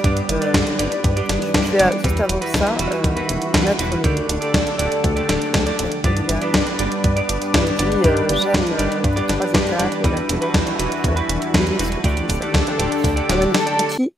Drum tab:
HH |xxxxxxxxxxxxxxxx|xxxxxxxxxxxxxxxx|xxxxxxxxxxxxxxxx|xxxxxxxxxxxxxxxx|
SD |----o-----o-o---|----o-------o---|----o-----o-o---|----o-------o---|
BD |o---o---o---o---|o---o---o---o---|o---o---o---o---|o---o---o---o---|

HH |xxxxxxxxxxxxxxxx|xxxxxxxxxxxxxxxx|xxxxxxxxxxxxxxxx|
SD |----o-----o-o---|----o-------o---|----o-----o-o---|
BD |o---o---o---o---|o---o---o---o---|o-o-o---o-------|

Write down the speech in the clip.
euh, je, vais juste avant ça mettre le commentaire d'Eliane qui nous dit J'aime tes trois étapes et l'Apple pour rencontrer la vérité. Ce que tu vis, ça me paraît un magnifique outil.